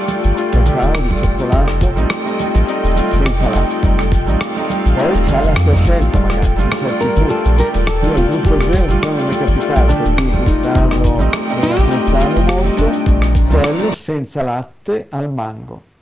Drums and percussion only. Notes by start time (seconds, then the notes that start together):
0.08 muted conga, high conga, cabasa
0.24 cabasa
0.37 cabasa
0.53 muted conga, cabasa
0.66 high conga, low conga, cabasa
0.82 cabasa
0.95 cross-stick, cabasa
1.10 kick, muted conga, high conga, cabasa
1.23 kick, cabasa
1.39 cabasa
1.52 kick, muted conga, high conga, cabasa
1.68 cross-stick
1.81 kick, cabasa
1.97 high conga, cabasa
2.10 cross-stick, muted conga, cabasa
2.26 cabasa
2.39 high conga, cabasa
2.55 muted conga, cabasa
2.68 cabasa
2.84 cabasa
2.96 high conga, cabasa
3.11 muted conga, cabasa
3.26 cross-stick, cabasa
3.40 high conga, cabasa
3.53 muted conga, cabasa
3.70 cabasa
3.83 kick, high conga, cabasa
3.99 cross-stick
4.12 kick, muted conga, cabasa
4.27 high conga, cabasa
4.41 cross-stick, cabasa
4.56 muted conga, cabasa
4.70 high conga, cabasa
4.86 cabasa
4.99 cabasa
5.14 muted conga, cabasa
5.27 kick, high conga, low conga, cabasa
5.43 cabasa
5.56 cross-stick, muted conga, cabasa
5.72 kick, high conga, cabasa
5.85 kick, cabasa
6.01 cabasa
6.14 kick, high conga, cabasa
6.30 cross-stick, muted conga
6.42 kick, cabasa
6.58 high conga, cabasa
6.72 cross-stick, muted conga, cabasa
6.87 cabasa
7.01 high conga, cabasa
7.16 cabasa
7.29 muted conga, cabasa
7.45 cabasa
7.58 high conga, cabasa
7.74 muted conga, cabasa
7.87 cross-stick, cabasa
8.03 high conga, cabasa
8.16 cabasa
8.31 muted conga, cabasa
8.43 kick, high conga, cabasa
8.61 cross-stick
8.73 kick, muted conga, cabasa
8.89 high conga, cabasa
9.03 cross-stick, cabasa
9.19 cabasa
9.31 muted conga, high conga, cabasa
9.47 cabasa
9.61 cabasa
9.76 muted conga, cabasa
9.88 high conga, low conga, cabasa
10.05 cabasa
10.18 cross-stick, cabasa
10.33 kick, muted conga, high conga, cabasa
10.46 kick, cabasa
10.63 cabasa
10.75 kick, muted conga, high conga, cabasa
10.91 cross-stick
11.04 kick, cabasa
11.19 high conga, cabasa
11.33 cross-stick, muted conga, cabasa
11.49 cabasa
11.62 high conga, cabasa
11.77 muted conga, cabasa
11.92 cabasa
12.07 cabasa
12.20 high conga, cabasa
12.36 muted conga, cabasa
12.49 cross-stick, cabasa
12.64 high conga, cabasa
12.77 muted conga, cabasa
12.93 cabasa
13.06 kick, high conga, cabasa
13.22 cross-stick
13.35 kick, muted conga, cabasa
13.51 high conga, cabasa
13.64 cross-stick, cabasa
13.79 muted conga, cabasa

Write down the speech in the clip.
cacao, di cioccolato senza latte. Poi c'ha la sua scelta magari su certi frutti. Io al gruppo zero, siccome mi è capitato di gustarlo e apprezzarlo molto, quello senza latte al mango.